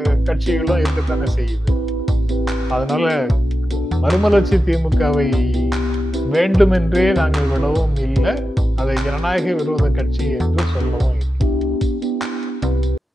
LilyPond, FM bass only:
\new Staff \with { instrumentName = "FM bass" } { \clef bass \time 4/4 \key a \dorian \tempo 4 = 74 a,,8. d,8 a,,16 a,,4 a,,4 r8 | b,,8. e,8 b,,16 c,4 c,4~ c,16 r16 | a,,8. d,8 a,,16 a,,4 a,,4 r8 | b,,8. e,8 b,,16 c,4 r4 c,8 | }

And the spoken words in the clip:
கட்சிகளும் இருக்கத்தானே செய்யுது. அதனால மறுமலர்ச்சி திமுகவை வேண்டுமென்றே நாங்கள் விடவும் இல்லை. அதை ஜனநாயக விரோத கட்சி என்று சொல்லவும் இல்லை.